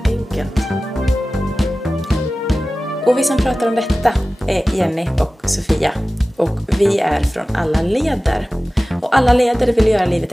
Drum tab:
CC |----------------|x-------------x-|----------------|----------------|
HH |xxxx-xxxx-xx--xx|----------------|x-xx--xxx-xx--xx|xxxx-xxxx-xx-xxx|
CP |----x-------x---|----------------|----x-------x---|----x-------x---|
SD |----o-------o---|o--o------o---o-|----o-------o---|----o-------o---|
BD |o---o---o---o---|o--o------o---o-|o---o---o---o---|o---o---o---o---|

CC |----------------|
HH |xxxx--xxx-xx--xx|
CP |----x-------x---|
SD |----o-------o---|
BD |o---o---o---o---|